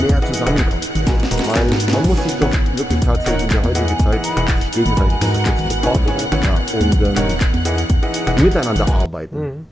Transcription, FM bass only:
0.09 0.19 E2 loud
0.47 0.77 E1 loud
0.95 1.26 G#1 medium
1.31 1.40 D#1 loud
1.69 1.99 G#2 medium
2.04 2.14 C#2 loud
2.42 2.72 G#1 loud
2.91 3.21 D#2 medium
3.26 3.58 D#1 medium
3.64 3.94 E2 loud
4.00 4.09 E2 loud
4.37 4.67 E1 loud
4.86 5.16 G#1 medium
5.21 5.53 G#2 medium
5.59 5.89 G#1 loud
5.95 6.04 C#2 loud
6.32 6.63 G#1 loud
6.81 7.11 D#2 medium
7.17 7.48 D#1 medium
7.54 7.85 E2 loud
7.90 7.99 E2 loud
8.27 8.58 E1 loud
8.76 9.06 G#1 medium

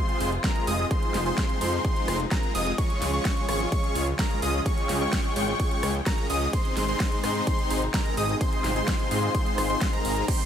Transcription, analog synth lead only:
0.00 0.29 C6 loud
0.44 0.65 A#5 loud
0.67 0.85 D#6 loud
0.91 1.23 C6 medium
1.26 1.58 C6 loud
1.61 1.82 C6 medium
1.85 2.17 C6 loud
2.31 2.52 A#5 medium
2.55 2.72 D#6 loud
2.78 3.11 C#6 medium
3.13 3.46 C#6 medium
3.49 3.69 C#6 medium
3.72 4.04 C#6 loud
4.19 4.40 A#5 medium
4.42 4.60 D#6 loud
4.66 4.98 C#6 medium
5.01 5.33 C#6 loud
5.36 5.57 C#6 medium
5.60 5.92 C#6 loud
6.06 6.27 A#5 medium
6.30 6.47 D#6 loud
6.53 6.86 C6 medium
6.88 7.21 C6 medium
7.24 7.44 C6 medium
7.47 7.79 C6 loud
7.94 8.15 A#5 loud
8.17 8.35 D#6 loud
8.41 8.73 C6 medium
8.76 9.08 C6 loud
9.11 9.32 C6 medium
9.35 9.67 C6 loud
9.70 9.90 C6 loud
9.93 10.25 A#5 medium
10.28 10.45 C6 medium

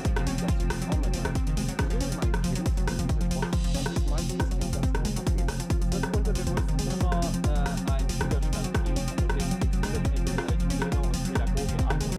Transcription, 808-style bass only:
0.16 0.26 F1 medium
0.27 0.38 F1 loud
0.60 0.70 F1 medium
0.70 0.81 F1 loud
1.03 1.13 F1 medium
1.14 1.25 F1 loud
1.25 1.35 F1 medium
1.47 1.57 F1 medium
1.57 1.68 F1 loud
1.90 2.00 F1 medium
2.01 2.12 F1 loud
2.34 2.43 F1 medium
2.44 2.55 F1 loud
2.77 2.87 F1 medium
2.88 2.98 F1 loud
2.99 3.09 F1 medium
3.21 3.30 F1 medium
3.31 3.42 F1 loud
3.64 3.74 F1 medium
3.75 3.86 F1 loud
4.08 4.17 F1 medium
4.18 4.29 F1 loud
4.51 4.61 F1 medium
4.61 4.72 F1 loud
4.73 4.83 F1 medium
4.95 5.04 F1 medium
5.05 5.16 F1 loud
5.38 5.48 F1 medium
5.48 5.60 F1 loud
5.82 5.91 F1 medium
5.92 6.03 F1 medium
6.25 6.35 F1 medium
6.35 6.46 F1 loud
6.47 6.57 F1 medium
6.69 6.78 F1 medium
6.79 6.90 F1 loud
7.12 7.22 F1 medium
7.22 7.34 F1 loud
7.56 7.65 F1 medium
7.66 7.77 F1 loud
7.99 8.09 F1 medium
8.09 8.20 F1 loud
8.21 8.31 F1 medium
8.43 8.52 F1 medium
8.53 8.64 F1 loud
8.86 8.96 F1 medium
8.96 9.07 F1 loud
9.29 9.39 F1 medium
9.40 9.51 F1 medium
9.73 9.83 F1 medium
9.83 9.94 F1 loud
9.95 10.05 F1 medium
10.16 10.26 F1 medium
10.27 10.38 F1 loud
10.60 10.70 F1 medium
10.70 10.81 F1 loud
11.03 11.13 F1 medium
11.14 11.25 F1 medium
11.47 11.57 F1 medium
11.57 11.68 F1 loud
11.69 11.79 F1 medium
11.90 12.00 F1 medium
12.01 12.12 F1 loud

